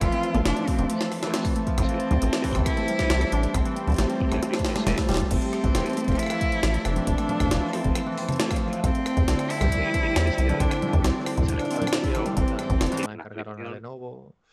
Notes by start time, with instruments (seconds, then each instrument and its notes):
Already playing: harp F3 A3 C4, ambient pad C5 E5 A5
0.01 acid bass F1, harp E3, cello F4, kick, cross-stick, closed hi-hat
0.12 harp C4, closed hi-hat
0.23 closed hi-hat
0.34 acid bass A1, harp A3, closed hi-hat, low conga
0.45 acid bass F1, harp F3, cello D4, snare, closed hi-hat
0.57 closed hi-hat
0.67 harp E3, cello C4, kick, open hi-hat
0.79 acid bass F1, closed hi-hat
0.90 cello A3, closed hi-hat
1.01 cross-stick, snare
1.12 cross-stick, open hi-hat
1.23 harp E3, cross-stick, snare, closed hi-hat
1.34 harp C4, snare, closed hi-hat
1.45 kick, cross-stick, open hi-hat
1.56 harp A3, closed hi-hat
1.67 harp F3, kick, closed hi-hat
1.78 acid bass A1, cello C4, ambient pad G4 C5, kick, cross-stick, closed hi-hat
1.89 harp E3, closed hi-hat
2.00 closed hi-hat
2.11 acid bass D2, closed hi-hat, low conga
2.22 acid bass A1, closed hi-hat
2.33 snare, closed hi-hat
2.44 harp E3, kick, open hi-hat
2.51 acid bass A1, harp C4, kick, cross-stick, closed hi-hat
2.59 kick
2.66 cello E4, kick, cross-stick, closed hi-hat
2.77 harp A3, closed hi-hat
2.88 harp G3, closed hi-hat
2.99 kick, snare, closed hi-hat
3.10 acid bass C2, harp E3, snare, closed hi-hat
3.21 cross-stick, closed hi-hat
3.32 acid bass A1, cello D4, closed hi-hat
3.43 closed hi-hat
3.54 acid bass A1, cello C4, kick, cross-stick, closed hi-hat
3.65 harp E3, closed hi-hat
3.76 harp C4, closed hi-hat
3.87 acid bass D2, closed hi-hat, low conga
3.90 closed hi-hat
3.92 closed hi-hat
3.94 closed hi-hat
3.96 acid bass A1, snare, closed hi-hat
3.98 harp A3, closed hi-hat
4.09 harp G3, closed hi-hat
4.20 kick
4.32 acid bass A1, harp E3, cross-stick, closed hi-hat
4.43 closed hi-hat, high tom
4.54 cross-stick, snare
4.59 kick, closed hi-hat
4.65 harp C4, cross-stick, snare, open hi-hat
4.76 harp A3, cross-stick, snare, closed hi-hat, mid tom
4.87 acid bass E1, harp E3, snare, closed hi-hat, mid tom
4.98 kick, cross-stick, snare, open hi-hat
5.09 acid bass E1, harp G3, snare, closed hi-hat
5.12 snare
5.14 snare
5.17 harp A3, kick, snare, closed hi-hat
5.31 acid bass F1, cello C4, ambient pad C5 E5 A5, kick, closed hi-hat, crash
5.42 closed hi-hat
5.53 cross-stick, closed hi-hat
5.64 acid bass A1, harp E3, kick, closed hi-hat
5.75 acid bass F1, harp C4, cross-stick, snare, closed hi-hat
5.86 closed hi-hat
5.90 closed hi-hat
5.93 harp A3, closed hi-hat
5.97 closed hi-hat, open hi-hat
6.01 closed hi-hat
6.04 harp F3, kick, cross-stick, closed hi-hat
6.08 acid bass F1, cross-stick, closed hi-hat
6.15 cello E4, cross-stick
6.19 cross-stick, closed hi-hat
6.23 cross-stick
6.26 harp E3, cross-stick
6.30 cross-stick, closed hi-hat
6.41 kick, closed hi-hat
6.52 closed hi-hat
6.63 acid bass A1, cross-stick, snare, closed hi-hat
6.74 closed hi-hat
6.78 cello E4
6.85 acid bass F1, harp E3, cello D4, cross-stick, closed hi-hat
6.96 harp C4, closed hi-hat, low conga
7.07 acid bass F1, kick, closed hi-hat
7.18 harp A3, cross-stick, closed hi-hat
7.29 harp F3, closed hi-hat, low conga
7.40 acid bass A1, kick, cross-stick, closed hi-hat
7.48 acid bass F1, harp E3, kick, snare, closed hi-hat
7.55 kick
7.73 cello C4, cross-stick, open hi-hat
7.84 acid bass F1, kick, closed hi-hat
7.95 cross-stick, closed hi-hat
8.06 harp E3
8.17 harp C4, open hi-hat
8.29 cross-stick, closed hi-hat, low conga
8.32 closed hi-hat
8.36 harp A3, snare, closed hi-hat
8.40 closed hi-hat
8.51 harp F3, kick, cross-stick, open hi-hat
8.56 closed hi-hat
8.73 harp E3, closed hi-hat
8.84 acid bass C2, cello C4, ambient pad E4 D5 G5, kick, cross-stick, closed hi-hat
8.95 closed hi-hat
9.06 cross-stick, closed hi-hat
9.17 acid bass E2, kick, closed hi-hat
9.28 acid bass C2, harp D3, snare, closed hi-hat
9.39 harp C4, cross-stick, closed hi-hat
9.50 cello E4, open hi-hat
9.61 acid bass C2, harp G3, kick, cross-stick, closed hi-hat
9.68 harp E3, kick, closed hi-hat
9.76 kick
9.94 harp D3, kick, cross-stick, closed hi-hat
10.16 acid bass E2, cross-stick, snare, closed hi-hat
10.27 closed hi-hat
10.38 acid bass C2, closed hi-hat
10.49 harp D3, closed hi-hat, low conga
10.60 acid bass C2, harp C4, cello D4, ambient pad A5, kick, cross-stick, closed hi-hat
10.71 cross-stick, closed hi-hat
10.82 harp G3, closed hi-hat, low conga
10.93 acid bass E2, harp E3, kick, closed hi-hat
11.04 acid bass C2, cello C4, cross-stick, snare, closed hi-hat
11.15 harp D3
11.26 cross-stick, open hi-hat
11.37 acid bass C2, kick, closed hi-hat
11.43 kick
11.48 cello D4, kick, closed hi-hat
11.54 kick
11.59 cross-stick, closed hi-hat
11.65 closed hi-hat
11.70 harp C4, closed hi-hat, open hi-hat
11.76 closed hi-hat
11.82 closed hi-hat, low conga
11.87 cross-stick
11.93 snare, closed hi-hat
12.04 harp E4, kick, open hi-hat
12.15 harp E3, cross-stick, closed hi-hat
12.26 harp G3, closed hi-hat
12.37 acid bass F1, harp E3, cello C4, synth texture A4, ambient pad E5, kick, closed hi-hat
12.48 closed hi-hat
12.59 cello C4, cross-stick, closed hi-hat
12.70 acid bass A1, kick, closed hi-hat
12.81 acid bass F1, cross-stick, snare, closed hi-hat
12.86 closed hi-hat
12.92 harp E3, closed hi-hat
12.97 closed hi-hat
13.03 harp C4, open hi-hat